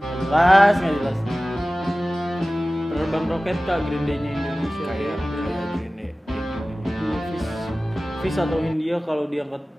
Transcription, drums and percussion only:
0.20 snare, tambourine, crash
0.47 kick
0.75 kick, snare, tambourine, crash
1.03 tambourine
1.30 snare, tambourine, crash
1.57 kick, tambourine
1.84 snare, tambourine, crash
2.14 tambourine
2.41 snare, tambourine, crash
2.71 tambourine
2.96 kick, floor tom, crash
3.25 floor tom
3.52 snare, floor tom
3.80 kick, floor tom
4.07 kick, floor tom
4.35 floor tom
4.62 snare, floor tom
4.90 floor tom
5.18 kick, floor tom
5.46 kick, floor tom
5.74 snare, floor tom
6.02 floor tom
6.29 kick, floor tom
6.57 floor tom
6.86 snare, floor tom
7.13 kick, floor tom
7.41 kick, floor tom
7.68 floor tom
7.96 snare, floor tom
8.24 kick, floor tom
8.52 kick, floor tom

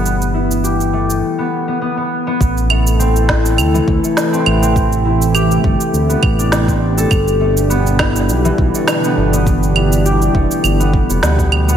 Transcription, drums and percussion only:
0.06 cabasa
0.22 cabasa
0.51 cabasa
0.65 cabasa
0.81 cabasa
1.10 cabasa
2.41 kick, cabasa
2.57 cabasa
2.70 claves
2.87 cabasa
3.00 cabasa
3.16 cabasa
3.29 kick, snare
3.46 cabasa
3.58 cabasa, claves
3.75 cabasa
3.88 kick
4.04 cabasa
4.17 snare, cabasa
4.34 cabasa
4.46 claves
4.63 cabasa
4.76 kick, cabasa
4.92 cabasa
5.22 cabasa
5.35 cabasa, claves
5.51 cabasa
5.64 kick
5.81 cabasa
5.94 cabasa
6.10 cabasa
6.23 kick, claves
6.39 cabasa
6.52 snare, cabasa
6.68 kick, cabasa
6.98 cabasa
7.11 kick, cabasa, claves
7.28 cabasa
7.57 cabasa
7.71 cabasa
7.87 cabasa
7.99 kick, snare, claves
8.16 cabasa
8.29 cabasa
8.45 cabasa
8.58 kick
8.75 cabasa
8.88 snare, cabasa, claves
9.04 cabasa
9.33 cabasa
9.47 kick, cabasa
9.63 cabasa
9.76 claves
9.93 cabasa
10.06 cabasa
10.22 cabasa
10.35 kick
10.51 cabasa
10.64 cabasa, claves
10.81 cabasa
10.93 kick
11.10 cabasa
11.23 snare, cabasa
11.39 kick, cabasa
11.52 claves
11.69 cabasa

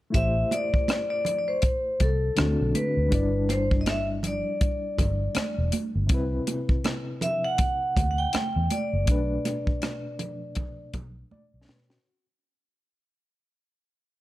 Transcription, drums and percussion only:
0.14 kick, closed hi-hat
0.51 closed hi-hat, muted conga
0.74 kick
0.88 cross-stick, closed hi-hat, high conga
1.25 closed hi-hat, low conga
1.62 kick, closed hi-hat
2.00 kick, closed hi-hat, muted conga
2.37 cross-stick, closed hi-hat, high conga
2.75 closed hi-hat, high conga
3.12 kick, closed hi-hat
3.49 cross-stick, closed hi-hat, muted conga
3.71 kick
3.86 cross-stick, closed hi-hat, high conga
4.23 closed hi-hat, low conga
4.61 kick, closed hi-hat, muted conga
4.98 kick, closed hi-hat, muted conga, low conga
5.35 cross-stick, closed hi-hat, high conga
5.72 closed hi-hat, high conga
6.09 kick, closed hi-hat
6.47 closed hi-hat, muted conga
6.69 kick
6.84 cross-stick, closed hi-hat, high conga
7.21 closed hi-hat, low conga
7.58 kick, closed hi-hat, muted conga
7.97 kick, closed hi-hat, muted conga
8.33 cross-stick, closed hi-hat, high conga
8.70 closed hi-hat, high conga
9.07 kick, closed hi-hat
9.45 cross-stick, closed hi-hat, muted conga
9.67 kick
9.82 cross-stick, closed hi-hat, high conga
10.19 closed hi-hat, low conga
10.55 kick, closed hi-hat, low conga
10.94 kick, closed hi-hat, muted conga, low conga
11.31 high conga
11.68 snare, high conga
11.90 snare

